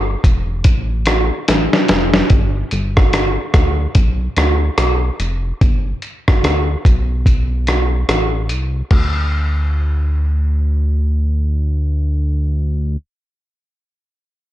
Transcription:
Already playing: analog synth bass G1
0.24 analog synth bass E1, kick, closed hi-hat
0.64 analog synth bass A1, kick, closed hi-hat
1.06 cross-stick, closed hi-hat
1.48 analog synth bass A1, snare, closed hi-hat
1.73 snare
1.88 analog synth bass F1, snare, closed hi-hat
2.14 snare
2.30 analog synth bass G1, kick, closed hi-hat
2.71 analog synth bass G1, closed hi-hat
2.97 kick, cross-stick
3.13 cross-stick, closed hi-hat
3.54 analog synth bass D2, kick, cross-stick, closed hi-hat
3.95 analog synth bass B1, kick, closed hi-hat
4.37 analog synth bass D2, cross-stick, closed hi-hat
4.78 analog synth bass B1, cross-stick, closed hi-hat
5.20 analog synth bass F1, closed hi-hat
5.61 analog synth bass G1, kick, closed hi-hat
6.02 closed hi-hat
6.28 analog synth bass G1, kick, cross-stick
6.43 analog synth bass D2, cross-stick, closed hi-hat
6.85 analog synth bass B1, kick, closed hi-hat
7.26 kick, closed hi-hat
7.67 cross-stick, closed hi-hat
8.09 analog synth bass A1, cross-stick, closed hi-hat
8.49 analog synth bass C2, closed hi-hat
8.91 analog synth bass D2, kick, crash

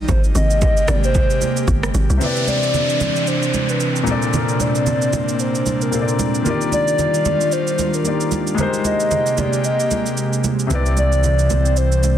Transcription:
0.09 log drum bass G#1, analog synth pad C3 G#3 A#3 G4, soft synth lead C5, kick, low conga, shaker
0.24 shaker
0.35 log drum bass G#1, soft synth lead D#5, high conga, shaker
0.50 shaker
0.62 soft synth lead D#5, kick, low conga, shaker
0.77 shaker
0.88 log drum bass G#1, soft synth lead D5, cross-stick, high conga, low conga, shaker
1.04 soft synth lead C5, shaker
1.15 kick, low conga, shaker
1.30 shaker
1.41 high conga, shaker
1.57 shaker
1.68 log drum bass G1, kick, high conga, shaker
1.83 cross-stick, shaker
1.94 log drum bass G#1, high conga, shaker
2.10 log drum bass C2, shaker
2.17 grand piano C3 C4, analog synth pad C3 E3 C4 D4, downlifter, low conga, shaker
2.21 grand piano E4 G4, soft synth lead B4
2.25 grand piano D5
2.36 shaker
2.47 soft synth lead D5, high conga, shaker
2.63 shaker
2.74 low conga, shaker
2.89 shaker
3.01 high conga, low conga, shaker
3.16 shaker
3.27 soft synth lead C5, shaker
3.43 shaker
3.54 high conga, shaker
3.69 soft synth lead B4, shaker
3.80 shaker
3.96 shaker
4.03 grand piano A#2 A#3, analog synth pad A#3 C4 D4, high conga, shaker
4.07 grand piano C4 A4
4.11 grand piano D5
4.22 shaker
4.33 soft synth lead A#4, low conga, shaker
4.49 shaker
4.60 soft synth lead D5, high conga, shaker
4.75 shaker
4.86 low conga, shaker
5.02 shaker
5.13 high conga, low conga, shaker
5.29 shaker
5.34 soft synth lead D5
5.40 soft synth lead C5, shaker
5.55 shaker
5.66 high conga, shaker
5.81 soft synth lead A#4, shaker
5.91 grand piano A#2 A#3 C4 A4 C5, shaker
6.01 grand piano D5
6.08 shaker
6.19 high conga, shaker
6.35 shaker
6.42 grand piano D#3 A#3, analog synth pad D#3 G3 F4, low conga, shaker
6.46 grand piano F4 G4 D5, soft synth lead A#4
6.61 shaker
6.72 soft synth lead D5, high conga, shaker
6.88 shaker
6.99 low conga, shaker
7.14 shaker
7.25 high conga, low conga, shaker
7.41 shaker
7.52 soft synth lead C5, shaker
7.67 shaker
7.79 high conga, shaker
7.94 soft synth lead A#4, shaker
8.03 grand piano D#3 A#3 F4 G4, shaker
8.07 grand piano D5
8.21 shaker
8.32 high conga, shaker
8.47 shaker
8.55 analog synth pad C3 G#3 A#3 G4, grand piano G#3 D#4 G4, low conga, shaker
8.59 grand piano A#4 C5, soft synth lead C5
8.73 shaker
8.85 soft synth lead D#5, high conga, shaker
9.00 shaker
9.11 low conga, shaker
9.27 shaker
9.38 soft synth lead D5, high conga, low conga, shaker
9.53 shaker
9.64 soft synth lead D#5, shaker
9.80 shaker
9.91 high conga, shaker
10.06 shaker
10.17 shaker
10.33 shaker
10.44 high conga, shaker
10.59 shaker
10.67 fingered electric bass C2, grand piano C3 C4 E4, analog synth pad E3 C4, low conga, shaker
10.71 grand piano G4 D5, soft synth lead B4
10.86 shaker
10.97 soft synth lead D5, high conga, shaker
11.12 shaker
11.24 low conga, shaker
11.39 shaker
11.50 high conga, low conga, shaker
11.66 shaker
11.77 soft synth lead C5, shaker
11.92 shaker
12.03 high conga, shaker

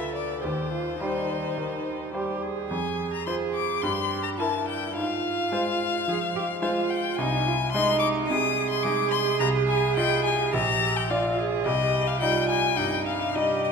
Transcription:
Already playing: grand piano D2 F4 B4, cello A4, violin E5
0.15 violin D5
0.44 grand piano D#2, cello G4, violin C5
0.72 cello F4
1.00 grand piano G3 G4 C5, cello D#4
1.58 grand piano D#3
2.14 grand piano G3 G4 C5, cello G4
2.43 cello G#4
2.70 grand piano F2, violin G#5
3.13 violin A#5
3.26 grand piano F4 C5, cello G#4, violin C6
3.54 violin D6
3.82 grand piano G2, cello G4, violin C6
4.23 violin A#5
4.38 grand piano E4 A#4, cello E4, violin A5
4.68 violin G5
4.96 grand piano G#2, cello F4, violin F5
5.52 grand piano G#3 F4 C5
6.08 grand piano F3, cello G#4
6.36 cello G4
6.62 grand piano G#3 F4 C5, cello F4, violin F5
6.90 violin G5
7.16 grand piano C2, cello D#4, violin G#5
7.47 cello F4
7.72 grand piano G#3 D#4 D#5, cello D#4, violin C6
7.99 violin D6
8.28 grand piano C3, cello G#4, violin D#6
8.70 violin C6
8.83 grand piano G#3 D#4 D#5, violin D6
9.11 violin C6
9.40 grand piano C2, violin A#5
9.68 violin G#5
9.96 grand piano F4 D#5, violin G5
10.25 violin G#5
10.53 grand piano A#1, cello G4, violin A#5
10.96 violin G5
11.10 grand piano F4 D5, cello F4, violin F5
11.38 cello G#4
11.65 grand piano C2, cello G4, violin D#5
12.07 violin F5
12.20 grand piano G3 D#4 D#5, cello F4, violin G5
12.49 violin G#5
12.77 grand piano G2, cello D#4, violin G5
13.06 violin F5
13.35 grand piano G3 D#4 D#5, cello G4, violin D#5
13.64 violin D#5

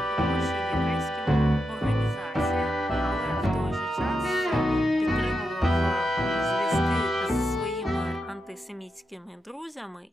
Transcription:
Already playing: bandoneon G4 B4 D5
0.18 grand piano E2 E3 A3 C4 G4, upright bass E2, string section A3 C4 G4
0.72 grand piano E2 E3 A3 C4 G4, upright bass E2, string section A3 C4 G4
1.27 upright bass D2, grand piano D2 D3 A3 C4 F#4, string section C4 D4 F#4
1.81 grand piano A1 A2 D3 A3 C4 F#4, upright bass A1, string section C4 D4 F#4
2.35 upright bass E2, grand piano E2 E3 B3 D4 G4, string section D4 E4 G4, bandoneon D4 G4 B4
2.89 upright bass B1, grand piano B1 B2 E3 B3 D4 G4, string section D4 E4 G4, bandoneon G4 B4 E5
3.23 grand piano D#2
3.30 grand piano E2
3.37 grand piano F2
3.43 upright bass F#1, grand piano F#2 E3 F#3 A#3 C#4 F#4, string section A#3 E4 F#4
3.71 bandoneon A#4 D#5
3.98 upright bass C#2, grand piano C#2 C#3 E3 A#3 C#4 F#4, string section A#3 E4 F#4
4.25 cello F#4
4.52 upright bass B1, grand piano B1 B2 D#3 A3 B3 F#4, string section B3 D#4 A4, cello D#4
5.07 upright bass F#1, grand piano F#1 F#2 D#3 A3 B3 F#4, string section B3 D#4 A4, cello F#4
5.62 upright bass E2, grand piano E2 E3 G3 B3 G4, string section B3 E4 G4, bandoneon B4 E5 G5
6.17 upright bass B1, grand piano B1 B2 E3 G3 B3 G4, string section B3 E4 G4, cello E4
6.72 grand piano E2 E3 G3 B3 G4, upright bass E2, string section B3 E4 G4, cello G4
7.29 upright bass B1, grand piano B1 B2 D#3 A3 B3 F#4, string section B3 D#4 A4, cello A4
7.85 grand piano E2 B3 E4 G4, upright bass E2, string section B3 E4 G4, cello G4, bandoneon E5

